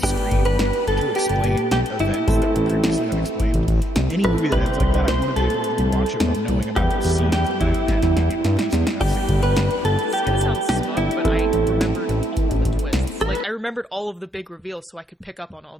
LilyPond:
<<
  \new Staff \with { instrumentName = "Clean electric guitar" } { \time 4/4 \key g \major \tempo 4 = 107 g'8. b'8. a'8 g'4 g'8 e'8~ | e'2~ e'8 r4 b'8 | c''4 c''8 a'2 r8 | g'4 g'8 e'2 r8 |
g'8. b'8. a'8 g'4 g'8 e'8~ | e'2~ e'8 r4 b'8 | }
  \new Staff \with { instrumentName = "Grand piano" } { \time 4/4 \key g \major <b d' g' b'>1 | <a c' e' a'>2.~ <a c' e' a'>8 <a c' e' a'>8 | <g c' e' g'>1 | <g b e' g'>1 |
<g b d' g'>2. <g b d' g'>4 | <a c' e' a'>1 | }
  \new Staff \with { instrumentName = "Analog synth bass" } { \clef bass \time 4/4 \key g \major g,,16 r16 g,,16 g,,16 g,,16 r16 g,,16 r8 g,,16 g,,16 r16 b,,16 r16 g,,16 r16 | a,,16 r16 a,,16 a,,16 a,,16 r16 a,,16 r8 a,,16 a,,16 r16 c,16 r16 a,,16 r16 | c,16 r16 c,16 c,16 c,16 r16 c,16 r8 c,16 c,16 r16 e,16 r16 c,16 r16 | e,16 r16 e,16 e,16 e,16 r16 e,16 r8 e,16 e,16 r16 g,16 r16 e,16 r16 |
g,,16 r16 g,,16 g,,16 g,,16 r16 g,,16 r8 g,,16 g,,16 r16 b,,16 r16 g,,16 r16 | a,,16 r16 a,,16 a,,16 a,,16 r16 a,,16 r8 a,,16 a,,16 r16 c,16 r16 a,,16 r16 | }
  \new DrumStaff \with { instrumentName = "Drums" } \drummode { \time 4/4 <cymc hh bd>16 hh16 <hh bd>16 hh16 <hh sn>16 hh16 hh16 hh16 hh16 hh16 hh16 hh16 <hh sn>16 hh16 hh16 hh16 | <hh bd>16 hh16 hh16 hh16 <hh sn>16 hh16 hh16 hh16 <hh bd>16 hh16 <hh bd>16 hh16 <hh sn>16 hh16 hh16 hh16 | <hh bd>16 hh16 <hh bd>16 hh16 <hh sn>16 hh16 hh16 hh16 hh16 hh16 hh16 hh16 <hh sn>16 hh16 hh16 hh16 | <hh bd>16 hh16 hh16 hh16 <hh sn>16 hh16 <hh bd>16 hh16 <hh bd sn>16 <hh sn>16 <hh sn>16 hh16 <hh sn>16 <hh sn>16 <hh sn>16 <hh sn>16 |
<cymc bd>16 hh16 <hh bd>16 hh16 <hh sn>16 hh16 hh16 hh16 hh16 hh16 hh16 hh16 <hh sn>16 hh16 hh16 hh16 | <hh bd>16 hh16 hh16 hh16 <hh sn>16 hh16 hh16 hh16 <hh bd>16 hh16 <hh bd>16 hh16 <hh sn>16 hh16 hh16 hh16 | }
>>